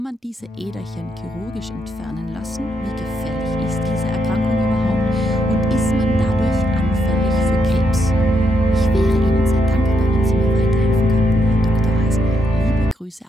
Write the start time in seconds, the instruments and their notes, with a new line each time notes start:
0.37 synth drone A1 E2, cello section A2
2.39 cello section E3 C4
2.60 cello section A3
4.85 singing bowl G3
6.15 singing bowl G2
8.95 singing bowl G4
11.88 cello section D4